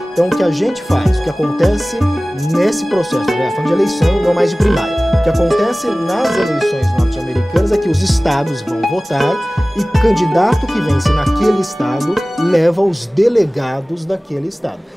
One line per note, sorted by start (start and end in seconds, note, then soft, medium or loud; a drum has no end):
0.00 0.14 F#4 medium
0.00 0.65 D5 medium
0.00 9.96 G#5 medium
0.00 9.96 G#6 medium
0.16 shaker medium
0.32 0.67 D4 medium
0.32 cross-stick medium
0.32 shaker medium
0.53 shaker soft
0.68 0.87 B4 medium
0.89 1.04 D4 medium
0.89 mid tom medium
0.89 shaker medium
1.06 1.25 F#4 medium
1.06 kick loud
1.06 shaker soft
1.27 shaker soft
1.43 1.78 D4 medium
1.63 kick medium
1.63 cross-stick medium
1.63 shaker medium
1.80 1.99 B4 medium
1.80 shaker soft
2.00 2.15 D4 medium
2.00 mid tom medium
2.00 shaker soft
2.17 2.36 F#4 medium
2.38 shaker medium
2.42 shaker soft
2.49 shaker soft
2.54 2.89 D4 medium
2.54 shaker medium
2.62 shaker soft
2.67 shaker soft
2.76 shaker soft
2.91 3.10 B4 medium
3.12 3.26 D4 medium
3.12 shaker medium
3.28 3.48 F#4 medium
3.28 4.01 A4 medium
3.28 cross-stick medium
3.28 shaker medium
3.50 shaker soft
3.65 4.00 D4 medium
3.87 shaker medium
4.02 4.78 G#4 medium
4.02 4.21 B4 medium
4.02 kick loud
4.02 shaker medium
4.23 4.37 E4 medium
4.23 shaker soft
4.39 4.59 G#4 medium
4.60 kick medium
4.60 cross-stick soft
4.60 shaker medium
4.62 cross-stick soft
4.64 cross-stick soft
4.66 cross-stick soft
4.68 cross-stick soft
4.70 cross-stick medium
4.72 cross-stick medium
4.74 5.12 E4 medium
4.74 5.46 E5 medium
4.74 cross-stick medium
4.74 shaker soft
4.97 mid tom medium
4.97 shaker soft
5.13 5.32 B4 medium
5.13 kick medium
5.34 5.49 E4 medium
5.34 kick soft
5.34 shaker medium
5.50 5.70 G#4 medium
5.50 6.27 D5 medium
5.50 shaker soft
5.72 shaker soft
5.87 6.23 E4 medium
6.09 shaker medium
6.24 6.43 B4 medium
6.24 6.61 E5 medium
6.24 cross-stick soft
6.24 shaker soft
6.27 cross-stick soft
6.30 cross-stick soft
6.32 cross-stick soft
6.35 cross-stick medium
6.37 cross-stick medium
6.40 cross-stick medium
6.42 6.60 E4 medium
6.42 cross-stick medium
6.42 shaker soft
6.61 6.81 G#4 medium
6.61 6.96 G#5 medium
6.82 mid tom medium
6.82 shaker medium
6.98 7.34 E4 medium
6.98 kick loud
6.98 shaker soft
7.20 shaker soft
7.35 7.54 B4 medium
7.35 mid tom medium
7.56 7.71 E4 medium
7.56 kick medium
7.56 cross-stick medium
7.56 shaker medium
7.72 7.92 G#4 medium
7.72 shaker soft
7.93 mid tom medium
7.93 shaker soft
8.09 8.45 E4 medium
8.09 kick medium
8.31 shaker medium
8.46 8.65 B4 medium
8.46 shaker soft
8.67 8.82 E4 medium
8.67 shaker soft
8.83 9.02 G#5 loud
9.05 shaker medium
9.20 9.39 G#4 medium
9.20 9.97 B4 medium
9.20 cross-stick medium
9.20 shaker medium
9.42 shaker soft
9.57 9.76 B5 medium
9.57 kick medium
9.78 9.93 B4 medium
9.78 shaker medium
9.94 10.71 A4 medium
9.94 10.13 B4 medium
9.94 12.56 F#5 medium
9.94 12.56 F#6 medium
9.94 kick loud
9.94 shaker medium
10.15 10.30 D4 medium
10.15 shaker soft
10.32 10.51 F#4 medium
10.52 kick medium
10.52 cross-stick medium
10.52 closed hi-hat medium
10.52 shaker medium
10.69 10.87 D4 medium
10.69 11.05 B4 medium
10.69 shaker medium
10.89 10.99 D4 medium
10.89 closed hi-hat soft
10.89 mid tom medium
10.89 shaker soft
11.05 11.24 B4 medium
11.05 12.50 D5 medium
11.05 kick medium
11.26 11.41 D4 medium
11.26 kick medium
11.26 closed hi-hat medium
11.26 shaker medium
11.43 11.62 F#4 medium
11.43 shaker soft
11.63 closed hi-hat soft
11.63 shaker soft
11.80 11.98 D4 medium
12.00 12.10 D4 medium
12.00 closed hi-hat medium
12.00 shaker medium
12.17 12.36 B4 medium
12.17 cross-stick medium
12.17 shaker medium
12.38 12.52 D4 medium
12.38 closed hi-hat soft
12.38 shaker soft